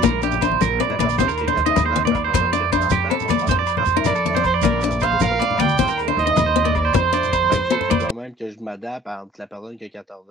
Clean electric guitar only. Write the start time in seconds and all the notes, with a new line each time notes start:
0.04 A#4
0.23 G4
0.43 C5
0.61 A#4
0.81 D5
0.99 D5
1.19 C5
1.28 A#4
1.48 C5
1.66 D#5
1.86 C5
2.05 D5
2.24 C5
2.34 C5
2.53 D5
2.72 C5
2.92 G4
3.10 A4
3.30 D5
3.49 C5
3.59 D5
3.78 C5
3.96 A#4
4.16 A4
4.35 C5
4.54 D5
4.63 A#4
4.83 muted clean electric guitar stroke
5.02 C5
5.22 A#4
5.39 D5
5.59 D5
5.79 C5
5.89 A#4
6.08 C5
6.26 D#5
6.46 C5
6.65 D5
6.85 C5
6.94 C5
7.14 D5
7.33 C5
7.52 muted clean electric guitar stroke
7.72 A4
7.90 D5